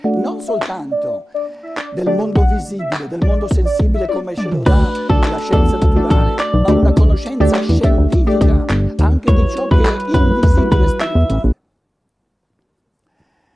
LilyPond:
<<
  \new Staff \with { instrumentName = "Analog synth lead" } { \time 4/4 \key d \major \tempo 4 = 104 fis''8 r16 e''16 r8 d''8 r16 d''16 r16 e''16 d''16 r16 d''16 r16 | fis''8 r16 e''16 r8 d''8 r16 d''16 r16 e''16 d''16 r16 d''16 r16 | r1 | r1 |
r1 | }
  \new Staff \with { instrumentName = "Clean electric guitar" } { \time 4/4 \key d \major r1 | r1 | b'8. a'8. a'4 a'8 d''8. r16 | r1 |
cis''8. b'8. b'4 b'8 e''8. r16 | }
  \new Staff \with { instrumentName = "Synth pluck" } { \time 4/4 \key d \major <a d' fis' d''>2.~ <a d' fis' d''>8 <d a d' g' d''>8~ | <d a d' g' d''>2.~ <d a d' g' d''>8 r8 | <a d' fis' d''>8 r16 <a d' fis' d''>8 r16 <a d' fis' d''>8 r16 <a d' fis' d''>16 <a d' fis' d''>4 <a d' g' d''>8~ | <a d' g' d''>8 r16 <a d' g' d''>8 r16 <a d' g' e''>8 r16 <a d' g' d''>16 <a d' g' d''>4 r8 |
<g e' fis' b'>8 r16 <g e' fis' b'>8 r16 <g e' fis' b'>8 r16 <g e' fis' b'>16 <g e' fis' b'>4 r8 | }
  \new Staff \with { instrumentName = "Analog synth bass" } { \clef bass \time 4/4 \key d \major r1 | r1 | d,8 r16 d,16 r8 e,8 d,8 a,,8 r16 b,,16 d,16 cis,16 | d,8 r16 d,16 r16 e,16 r16 d,16 r8 d,8 g,,8 ees,8 |
e,8 r16 e,16 r8 fis,8 e,8 d,8 r16 e,16 a,,16 bes,,16 | }
  \new DrumStaff \with { instrumentName = "Drums" } \drummode { \time 4/4 r4 hc4 r4 hc4 | bd4 hc8 bd8 bd8 bd8 tommh8 toml16 tomfh16 | <cymc hh bd>8 hh16 bd16 <hc hh>16 hh16 <hh bd>8 <hh bd>8 <hh bd>8 <hc hh>8 hh8 | <hh bd>8 hh8 <hc hh>16 hh16 <hh bd>8 <hh bd>8 <hh bd>8 <hc hh>8 hh8 |
<hh bd>8 hh16 bd16 <hc hh>16 hh16 <hh bd>8 <hh bd>8 <hh bd>8 <hc hh>8 hh8 | }
>>